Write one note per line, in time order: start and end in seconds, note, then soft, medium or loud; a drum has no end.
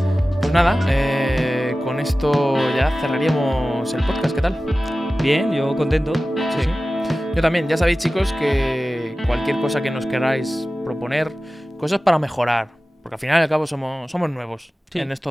0.00 0.18 F#2 medium
0.00 0.15 F#3 medium
0.00 0.17 C4 medium
0.00 0.86 C4 medium
0.00 8.54 D4 medium
0.00 0.19 E4 medium
0.00 0.87 F#4 medium
0.00 0.86 A4 medium
0.00 0.86 D5 medium
0.00 8.54 D5 medium
0.19 0.41 F#2 medium
0.19 kick loud
0.43 0.56 D2 medium
0.43 snare loud
0.43 shaker medium
0.56 0.87 F#3 medium
0.56 0.86 C4 medium
0.56 0.89 E4 medium
0.56 kick loud
0.56 claves soft
0.67 0.89 F#2 loud
0.81 claves medium
0.81 shaker soft
0.86 2.53 A3 medium
0.90 2.55 C4 medium
0.90 8.48 C4 medium
0.90 8.48 E4 medium
0.90 8.48 A4 medium
0.90 8.48 E5 medium
0.90 kick loud
0.94 2.57 E4 medium
1.29 kick medium
1.38 snare loud
2.10 kick loud
2.33 snare loud
2.55 2.77 A3 medium
2.55 2.79 C4 medium
2.55 2.80 E4 loud
2.78 3.96 A3 medium
2.78 3.98 C4 medium
2.78 kick loud
2.86 4.00 E4 medium
3.29 snare loud
3.52 kick medium
3.98 4.18 A3 medium
3.98 4.19 C4 medium
3.98 4.20 E4 loud
3.98 kick medium
4.24 snare medium
4.38 kick medium
4.68 6.34 A3 medium
4.68 6.36 C4 medium
4.68 kick loud
4.76 6.38 E4 medium
5.10 kick medium
5.19 snare medium
5.91 kick medium
6.15 snare loud
6.37 6.57 A3 medium
6.37 6.60 C4 medium
6.41 6.61 E4 loud
6.58 7.77 A3 medium
6.58 kick loud
6.66 7.81 E4 medium
7.10 snare medium
7.33 kick medium
7.81 kick medium
8.05 snare medium
8.18 8.46 A3 medium
8.18 8.51 C4 medium
8.18 8.51 E4 medium
8.18 kick medium
8.47 8.65 A3 medium
8.52 13.09 C4 medium
8.52 13.10 E4 medium
8.52 13.09 A4 medium
8.52 kick loud
8.59 8.71 E4 medium
9.18 13.77 A3 medium
9.24 13.80 C4 medium
9.24 kick loud
9.30 13.83 E4 medium